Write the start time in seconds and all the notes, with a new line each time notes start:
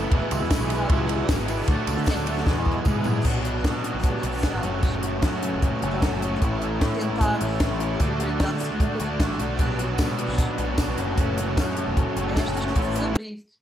Already playing: A2 E3 A3 B3 E4 A4 B4 E5
0.11 E1 E2 B2 E3 G#3 B3 E4 F#4 G#4 G#5, kick, ride
0.31 C#2, ride, tambourine
0.41 E2
0.50 E2 B2 E3 G#3 B3 E4 G#4, kick, snare, ride, tambourine
0.61 B1, tambourine
0.69 E2 B2 E3 G#3 B3 E4, ride, tambourine
0.74 G#4
0.89 C#2 E2 B2 E3 G#3 B3 E4 G#4, kick, ride, tambourine
1.09 ride
1.28 G#1 E2 B2 E3 G#3 B3 E4 G#4, kick, snare, ride, tambourine
1.48 E2 B2 E3 G#3 B3 E4 G#4, ride, tambourine
1.68 D2 D3 F#3 A3 D4 F#4 A4 D5 A5, kick, ride, tambourine
1.87 C#2, ride, tambourine
1.97 D3, tambourine
2.06 D3 F#3 A3 D4 F#4 A4, kick, snare, ride, tambourine
2.16 D2, tambourine
2.26 D3 F#3 A3 D4 F#4 A4, ride, tambourine
2.38 snare
2.45 E2 B2 E3 G#3 B3 E4 G#4 B4 E5 G#5, kick, snare, tambourine
2.56 tambourine
2.65 kick, tambourine
2.85 E2 G#2 B2 E3 G#3 B3 E4 G#4, kick, mid tom, tambourine
3.04 E2 B2 E3 G#3 B3 E4 G#4, floor tom, tambourine
3.25 B1 B2 F#3 B3 D4 F#4, kick, crash
3.44 B3 D4 F#4, closed hi-hat
3.63 B2 F#3 B3 D4, kick, snare, closed hi-hat
3.67 F#4
3.84 B2 F#3 B3 D4 F#4, closed hi-hat
3.94 B1
4.03 F#3 B3 D4 F#4, kick, closed hi-hat
4.23 B1 B2 F#3 B3 D4 F#4, closed hi-hat
4.43 F#3 B3 D4 F#4, kick, snare, closed hi-hat
4.54 G#1
4.63 F#1 F#2 C#3 F#3 A3 C#4 F#4, closed hi-hat
4.81 F#2 C#3 F#3 A3, kick, closed hi-hat
4.85 C#4 F#4
5.03 F#3 A3 C#4 F#4, closed hi-hat
5.22 F#2 C#3 F#3 A3 C#4 F#4, kick, snare, closed hi-hat
5.42 F#3 A3 C#4 F#4, closed hi-hat
5.53 F#1
5.61 F#3 A3 C#4 F#4, kick, closed hi-hat
5.82 F#1 F#3 A3 C#4 F#4, closed hi-hat
6.02 F#3 A3 C#4 F#4, kick, snare, closed hi-hat
6.12 F#1
6.22 F#3 A3 C#4 F#4, closed hi-hat
6.41 A1 A2 E3 A3 C#4 E4, kick, closed hi-hat
6.61 A3 C#4 E4, closed hi-hat
6.80 A2 E3 A3 C#4 E4, kick, snare, closed hi-hat
7.00 A2 E3 A3 C#4 E4, closed hi-hat
7.12 A1
7.20 E3 A3 C#4 E4, kick, closed hi-hat
7.40 A1 A2 E3 A3 C#4 E4, closed hi-hat
7.60 E3 A3 C#4 E4, kick, snare, closed hi-hat
7.71 A1
7.80 A3 C#4 E4, closed hi-hat
8.00 D2 D3 A3 D4 F#4, kick, closed hi-hat
8.20 A3 D4 F#4, closed hi-hat
8.40 D3 A3 D4 F#4, kick, snare, closed hi-hat
8.60 D3 A3 D4 F#4, closed hi-hat
8.71 D2
8.80 D3 A3 D4 F#4, kick, closed hi-hat
8.99 D2 D3 A3 D4 F#4, closed hi-hat
9.20 A1 D3 A3 D4 F#4, kick, snare, closed hi-hat
9.39 B1 A3 D4 F#4, closed hi-hat
9.59 B1 B2 F#3 B3 D4 F#4 B4 D5 B5, kick, closed hi-hat
9.79 B3 D4 F#4, closed hi-hat
9.98 B2 F#3 B3 D4, kick, snare, closed hi-hat, tambourine
10.02 F#4
10.19 B2 F#3 B3 D4 F#4, closed hi-hat
10.28 B1
10.38 F#3 B3 D4 F#4, kick, closed hi-hat
10.58 B1 B2 F#3 B3 D4 F#4, closed hi-hat
10.78 F#3 B3 D4 F#4, kick, snare, closed hi-hat, tambourine
10.88 B1
10.98 F#1 F#2 C#3 F#3 A3 C#4 F#4 A4 C#5 A5, closed hi-hat
11.17 F#2 C#3 F#3 A3 C#4 F#4, kick, closed hi-hat
11.38 F#3 A3 C#4 F#4, closed hi-hat
11.56 F#2 C#3 F#3 A3 C#4, kick, snare, closed hi-hat, tambourine
11.60 F#4
11.77 F#3 A3 C#4 F#4, closed hi-hat
11.87 F#1
11.97 F#3 A3 C#4 F#4, kick, closed hi-hat
12.16 F#1 F#3 A3 C#4 F#4, closed hi-hat
12.36 F#3 A3 C#4 F#4, kick, snare, closed hi-hat, tambourine
12.47 F#1
12.56 F#3 A3 C#4 F#4, closed hi-hat
12.67 snare
12.75 A1 A2 E3 A3 C#4 E4 A4, kick, closed hi-hat
12.96 A3 C#4 E4, closed hi-hat
13.13 A2